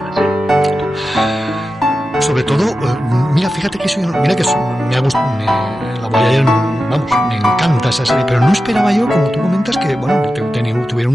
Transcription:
0.00 0.14 F#2 medium
0.00 0.14 D3 soft
0.00 0.16 F#3 medium
0.00 0.16 D5 medium
0.00 0.15 A5 medium
0.16 1.12 G2 medium
0.16 1.11 G4 medium
0.16 0.47 A4 medium
0.16 0.48 D5 medium
0.49 1.13 D3 medium
0.49 1.11 A4 medium
0.49 1.11 D5 medium
0.49 1.11 F#5 medium
0.82 1.14 G3 medium
1.15 2.10 A2 medium
1.15 2.10 C#5 medium
1.15 2.10 E5 medium
1.15 1.83 G5 medium
1.48 2.11 E3 soft
1.82 2.13 C#4 medium
1.82 2.15 A5 medium
2.14 4.09 D2 medium
2.14 3.09 A4 medium
2.14 2.84 F#5 medium
2.46 3.75 A2 medium
2.78 4.08 D3 medium
3.12 4.10 F#3 soft
3.44 3.76 A5 medium
3.80 4.11 D5 medium
4.12 5.11 B2 medium
4.12 5.11 A4 soft
4.12 4.45 D5 soft
4.12 4.46 F#5 medium
4.44 5.11 F#3 soft
4.44 5.10 D5 soft
4.44 5.10 A5 medium
4.48 5.11 F#5 medium
4.79 5.13 D4 soft
5.13 6.11 B2 medium
5.13 5.46 E5 medium
5.13 5.46 G5 medium
5.13 5.46 B5 medium
5.47 6.13 F#3 soft
5.47 6.10 E5 medium
5.47 6.10 G5 medium
5.47 6.16 B5 medium
5.81 6.13 B3 medium
6.14 7.09 A2 medium
6.14 7.07 C#5 medium
6.14 6.45 E5 medium
6.14 6.45 A5 medium
6.47 7.10 E3 medium
6.47 7.07 E5 medium
6.47 7.08 A5 medium
6.47 7.08 C#6 medium
6.80 7.11 C#4 medium
7.11 8.05 B2 medium
7.11 7.42 F#5 medium
7.11 7.43 B5 medium
7.11 7.43 D6 medium
7.44 8.07 F#3 medium
7.44 8.05 F#5 medium
7.44 8.05 B5 medium
7.44 8.11 D6 loud
7.77 8.08 B3 medium
8.08 8.72 B2 medium
8.08 9.03 G4 medium
8.08 9.03 B4 medium
8.08 8.43 E5 medium
8.41 9.05 G3 medium
8.41 8.75 G5 medium
8.74 9.06 B2 medium
8.74 9.09 F#5 medium
9.07 10.04 C#3 medium
9.07 10.04 A4 medium
9.07 10.05 C#5 medium
9.07 9.77 E5 medium
9.39 10.05 A3 soft
9.73 10.06 C#4 medium
9.73 10.06 G5 medium
10.07 11.02 D3 medium
10.07 11.02 A4 soft
10.07 11.02 D5 soft
10.07 11.02 F#5 medium
10.41 11.02 A3 soft
10.75 11.02 F#4 soft

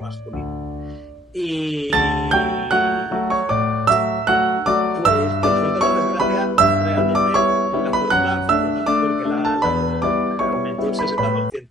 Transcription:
0.00 1.12 D5 medium
0.33 0.89 D2 soft
1.93 2.31 D2 medium
1.93 2.30 A5 medium
1.93 2.32 A6 loud
2.31 2.61 F#3 medium
2.31 2.61 A3 medium
2.31 2.62 F#4 medium
2.31 2.69 G5 medium
2.31 2.71 G6 loud
2.71 3.00 F#3 medium
2.71 3.00 A3 medium
2.71 3.00 F#4 medium
2.71 3.26 F#5 medium
2.71 3.26 F#6 loud
3.11 3.39 F#3 medium
3.11 3.40 A3 medium
3.11 3.40 F#4 medium
3.30 3.49 C#5 medium
3.30 3.50 C#6 medium
3.49 3.88 A2 medium
3.49 3.87 D5 medium
3.49 3.89 D6 medium
3.87 4.17 F#3 medium
3.87 4.17 A3 medium
3.87 4.17 F#4 medium
3.87 4.25 E5 medium
3.87 4.23 E6 loud
4.27 4.56 F#3 medium
4.27 4.56 A3 medium
4.27 4.56 F#4 medium
4.27 4.64 F#5 medium
4.27 4.62 F#6 loud
4.66 4.95 F#3 medium
4.66 4.95 A3 medium
4.66 4.96 F#4 medium
4.66 5.03 D5 medium
4.66 4.90 D6 loud
5.05 5.44 G2 medium
5.05 5.42 E5 medium
5.05 5.40 E6 loud
5.43 5.72 G3 medium
5.43 5.72 B3 medium
5.43 5.73 E4 medium
5.43 5.80 D5 medium
5.43 5.79 D6 loud
5.81 6.10 G3 medium
5.81 6.10 B3 medium
5.81 6.10 E4 medium
5.81 6.19 C#5 medium
5.81 6.16 C#6 loud
6.20 6.48 G3 medium
6.20 6.49 B3 medium
6.20 6.49 E4 medium
6.20 6.57 B4 medium
6.20 6.43 B5 loud
6.58 6.97 G2 medium
6.58 7.13 E5 medium
6.58 7.16 E6 loud
6.97 7.25 G3 medium
6.97 7.25 B3 medium
6.97 7.25 E4 medium
7.15 7.34 D5 medium
7.15 7.35 D6 loud
7.34 7.63 G3 medium
7.34 7.63 B3 medium
7.34 7.64 E4 medium
7.34 7.89 C#5 medium
7.34 7.92 C#6 loud
7.73 8.01 G3 medium
7.73 8.01 B3 medium
7.73 8.01 E4 medium
7.93 8.11 B4 medium
7.93 8.12 B5 loud
8.10 8.48 F#2 medium
8.10 8.47 F#5 medium
8.10 8.33 F#6 loud
8.49 8.77 A3 medium
8.49 8.77 D4 medium
8.49 8.85 E5 medium
8.49 8.87 E6 loud
8.86 9.15 A3 medium
8.86 9.15 D4 medium
8.86 9.41 D5 medium
8.86 9.40 D6 loud
9.25 9.53 A3 medium
9.25 9.53 D4 medium
9.45 9.63 A4 medium
9.45 9.64 A5 medium
9.62 10.01 E2 medium
9.62 9.99 B4 medium
9.62 9.97 B5 medium
10.02 10.30 G3 medium
10.02 10.30 B3 medium
10.02 10.31 E4 medium
10.02 10.38 D5 medium
10.02 10.36 D6 medium
10.39 10.68 G3 medium
10.39 10.68 B3 soft
10.39 10.69 E4 soft
10.39 10.95 C#5 medium
10.39 10.94 C#6 medium
10.78 11.07 G3 soft
10.78 11.07 B3 soft
10.78 11.07 E4 soft
10.99 11.18 B4 medium
10.99 11.16 B5 medium
11.18 11.50 A2 medium
11.18 11.50 B4 medium
11.18 11.50 B5 medium

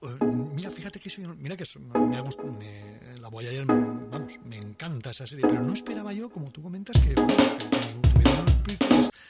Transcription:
0.21 0.30 B3 medium
0.21 0.30 D#4 medium
0.21 0.30 G#4 medium
1.95 2.04 B3 medium
1.95 2.04 D#4 medium
1.95 2.04 G#4 medium
3.69 3.78 B3 medium
3.69 3.78 D#4 medium
3.69 3.78 G#4 medium
5.43 5.52 B3 medium
5.43 5.52 D#4 medium
5.43 5.52 G#4 medium
6.95 kick loud
6.95 closed hi-hat medium
7.17 7.26 B3 medium
7.17 7.26 D#4 medium
7.17 7.26 G#4 medium
7.17 closed hi-hat medium
7.29 snare soft
7.39 snare loud
7.39 closed hi-hat medium
7.60 closed hi-hat medium
7.72 snare soft
7.82 closed hi-hat medium
8.04 kick medium
8.04 closed hi-hat medium
8.16 kick medium
8.25 snare loud
8.25 closed hi-hat medium
8.47 kick medium
8.47 closed hi-hat medium
8.69 closed hi-hat medium
8.81 snare soft
8.91 8.99 B3 medium
8.91 8.99 D#4 medium
8.91 8.99 G#4 medium
8.91 snare loud
8.91 closed hi-hat medium

